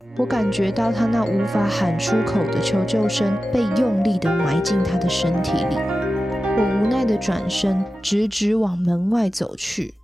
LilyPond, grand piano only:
\new Staff \with { instrumentName = "Grand piano" } { \time 4/4 \key bes \dorian \tempo 4 = 110 r8 bes'16 r4 des'16 r8 des'16 ees'16 r8. f'16 | r8 bes'16 r4 des'16 r8 des'16 ees'16 r8. f'16 | bes'16 r16 c''16 r8 c''16 r16 ees'16 g'16 r16 ees'16 f'16 r8. g'16 | bes'16 r16 c''16 r8 c''16 r16 ees'16 g'16 r16 ees'16 f'16 r8. g'16 | }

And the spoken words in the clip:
我感觉到他那无法喊出口的求救声被用力地埋进他的身体里。我无奈地转身，直直往门外走去。